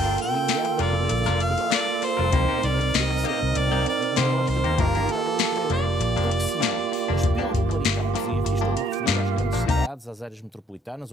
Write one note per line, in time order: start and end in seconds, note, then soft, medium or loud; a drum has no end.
0.00 0.16 G1 medium
0.00 2.28 A#3 medium
0.00 2.29 F4 medium
0.00 0.17 F4 medium
0.00 2.30 A4 medium
0.00 0.17 A#4 medium
0.00 0.18 G5 loud
0.00 closed hi-hat soft
0.04 0.16 G3 soft
0.04 0.17 D4 medium
0.18 0.83 G5 loud
0.18 muted clean electric guitar stroke soft
0.18 closed hi-hat medium
0.34 muted clean electric guitar stroke soft
0.48 snare loud
0.48 closed hi-hat medium
0.65 muted clean electric guitar stroke soft
0.65 closed hi-hat soft
0.79 1.08 F1 medium
0.79 0.96 G3 soft
0.79 0.96 D4 medium
0.79 0.95 F4 medium
0.79 0.95 A#4 medium
0.79 1.45 D5 medium
0.79 closed hi-hat medium
0.96 muted clean electric guitar stroke soft
1.09 1.25 A#1 medium
1.09 muted clean electric guitar stroke soft
1.09 closed hi-hat medium
1.26 1.55 F1 medium
1.26 1.40 G3 medium
1.26 1.40 D4 medium
1.26 1.40 F4 medium
1.26 1.40 A#4 medium
1.26 snare soft
1.26 closed hi-hat soft
1.40 1.73 F5 medium
1.40 muted clean electric guitar stroke soft
1.40 closed hi-hat medium
1.58 closed hi-hat soft
1.70 1.88 G3 medium
1.70 1.87 D4 medium
1.70 1.87 F4 medium
1.70 1.86 A#4 medium
1.70 2.06 D5 medium
1.70 snare loud
1.70 closed hi-hat medium
1.87 muted clean electric guitar stroke soft
2.02 2.67 C5 medium
2.02 muted clean electric guitar stroke soft
2.02 snare soft
2.02 open hi-hat medium
2.17 2.32 F1 medium
2.17 2.32 D4 soft
2.17 2.32 F4 medium
2.17 2.32 A#4 medium
2.31 2.48 C2 loud
2.31 2.48 C3 medium
2.31 2.48 A#3 medium
2.31 4.73 C4 medium
2.31 2.48 D#4 medium
2.31 4.74 D#4 medium
2.31 2.47 G4 medium
2.31 kick loud
2.31 closed hi-hat medium
2.35 4.75 A#4 medium
2.48 2.61 C3 medium
2.48 2.61 A#3 medium
2.48 2.62 D#4 medium
2.48 2.62 G4 medium
2.62 2.92 C2 medium
2.62 2.98 D5 medium
2.62 muted clean electric guitar stroke soft
2.62 closed hi-hat medium
2.79 muted clean electric guitar stroke soft
2.79 closed hi-hat soft
2.94 3.23 C2 medium
2.94 3.26 D#5 loud
2.94 snare loud
2.94 closed hi-hat medium
3.10 muted clean electric guitar stroke soft
3.24 3.41 C3 medium
3.24 3.41 A#3 medium
3.24 3.40 D#4 medium
3.24 3.40 G4 medium
3.24 3.59 D#5 medium
3.24 closed hi-hat medium
3.41 3.55 C2 medium
3.41 muted clean electric guitar stroke soft
3.55 3.84 C2 loud
3.55 3.87 D5 medium
3.55 muted clean electric guitar stroke soft
3.55 closed hi-hat medium
3.72 3.85 C3 medium
3.72 3.85 A#3 medium
3.72 3.85 D#4 medium
3.72 3.85 G4 medium
3.86 4.20 D5 medium
3.86 closed hi-hat medium
4.02 closed hi-hat soft
4.16 4.33 C3 medium
4.16 4.46 C3 medium
4.16 4.33 A#3 medium
4.16 4.32 D#4 medium
4.16 4.32 G4 medium
4.16 4.48 C5 medium
4.16 snare loud
4.16 closed hi-hat medium
4.47 4.63 C2 medium
4.47 4.82 C5 medium
4.47 muted clean electric guitar stroke soft
4.47 open hi-hat medium
4.64 4.77 D#2 medium
4.64 4.78 A#3 soft
4.64 4.79 D#4 soft
4.64 4.78 G4 medium
4.64 closed hi-hat soft
4.77 5.07 G1 medium
4.77 4.94 G2 medium
4.77 4.95 F3 medium
4.77 9.64 A#3 medium
4.77 4.94 A#3 medium
4.77 4.94 D4 medium
4.77 9.65 F4 medium
4.77 9.66 G4 medium
4.77 5.13 A#4 medium
4.77 kick loud
4.77 closed hi-hat medium
4.95 5.09 G2 medium
4.95 5.09 F3 medium
4.95 5.09 A#3 medium
4.95 5.09 D4 medium
4.95 closed hi-hat soft
5.09 5.41 A4 medium
5.09 muted clean electric guitar stroke soft
5.09 closed hi-hat medium
5.26 muted clean electric guitar stroke soft
5.39 5.70 A4 medium
5.39 snare loud
5.39 closed hi-hat medium
5.56 muted clean electric guitar stroke soft
5.56 closed hi-hat soft
5.70 5.98 F1 medium
5.70 5.87 G2 medium
5.70 5.86 F3 medium
5.70 5.86 A#3 medium
5.70 5.86 D4 medium
5.70 7.51 D5 medium
5.70 closed hi-hat medium
5.87 muted clean electric guitar stroke soft
6.00 6.16 A#1 medium
6.00 muted clean electric guitar stroke soft
6.00 closed hi-hat medium
6.16 6.45 F1 medium
6.16 6.30 G2 medium
6.16 6.30 F3 medium
6.16 6.30 A#3 medium
6.16 6.31 D4 medium
6.16 closed hi-hat soft
6.31 muted clean electric guitar stroke soft
6.31 closed hi-hat medium
6.48 closed hi-hat soft
6.60 6.78 G2 medium
6.60 6.78 F3 medium
6.60 6.77 A#3 medium
6.60 6.77 D4 medium
6.60 snare loud
6.60 closed hi-hat medium
6.78 muted clean electric guitar stroke soft
6.92 muted clean electric guitar stroke soft
6.92 open hi-hat medium
7.08 7.38 F1 medium
7.08 7.27 F3 soft
7.08 7.27 A#3 medium
7.08 7.26 D4 medium
7.23 kick loud
7.23 closed hi-hat medium
7.38 7.52 G2 medium
7.38 7.52 F3 medium
7.38 7.53 A#3 medium
7.38 7.53 D4 medium
7.38 muted fingered electric bass stroke soft
7.53 7.82 G1 medium
7.53 muted clean electric guitar stroke soft
7.53 kick medium
7.53 closed hi-hat medium
7.69 muted clean electric guitar stroke soft
7.69 closed hi-hat soft
7.85 8.13 G1 medium
7.85 snare loud
7.85 closed hi-hat medium
8.00 muted clean electric guitar stroke soft
8.14 8.31 G2 medium
8.14 8.30 F3 medium
8.14 8.30 A#3 medium
8.14 8.29 D4 medium
8.14 snare soft
8.14 closed hi-hat medium
8.30 8.45 G1 medium
8.30 muted clean electric guitar stroke soft
8.45 8.74 G1 medium
8.45 muted clean electric guitar stroke soft
8.45 closed hi-hat medium
8.61 8.74 G2 medium
8.61 8.74 F3 medium
8.61 8.75 A#3 medium
8.61 8.75 D4 medium
8.75 8.92 A#5 medium
8.75 muted clean electric guitar stroke soft
8.75 closed hi-hat medium
8.92 9.06 G5 medium
8.92 closed hi-hat soft
9.06 9.23 G2 medium
9.06 9.36 G2 medium
9.06 9.23 F3 medium
9.06 9.22 A#3 medium
9.06 9.22 D4 medium
9.06 9.22 F5 medium
9.06 snare loud
9.06 closed hi-hat medium
9.23 9.65 F5 medium
9.23 muted clean electric guitar stroke medium
9.37 9.53 G1 medium
9.37 muted clean electric guitar stroke soft
9.37 closed hi-hat soft
9.53 9.67 A#1 medium
9.53 9.69 F3 soft
9.53 9.67 A#3 soft
9.53 9.68 D4 medium
9.53 closed hi-hat soft
9.67 9.87 C2 medium
9.67 9.84 C3 medium
9.67 9.83 A#3 medium
9.67 9.87 C4 medium
9.67 9.83 D#4 medium
9.67 9.87 D#4 soft
9.67 9.82 G4 medium
9.67 9.87 A#5 loud
9.67 kick loud
9.67 closed hi-hat medium
9.72 9.87 A#4 medium
9.83 9.87 G4 medium